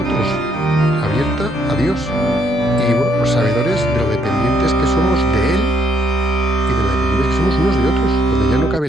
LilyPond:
<<
  \new Staff \with { instrumentName = "Pipe organ" } { \time 4/4 \key c \minor \tempo 4 = 53 << { ees''4 c''4 d''2 | <g c' ees''>1 | } \\ { ees'16 f'16 g'16 f'16 ees'8 d'16 c'16 b4 d'16 ees'16 f'16 g'16 | g'1 | } >> }
  \new Staff \with { instrumentName = "Pipe organ" } { \clef bass \time 4/4 \key c \minor <g, g>8 <ees, ees>8 <d, d>8 <c, c>8 <g,, g,>8 <b,, b,>8 <b,, b,>8 <d, d>8 | <c, c>1 | }
>>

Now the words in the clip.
otros, abierta a Dios y bueno, pues sabedores de lo dependientes que somos de Él y de lo dependientes que somos unos de otros, donde ya no cabe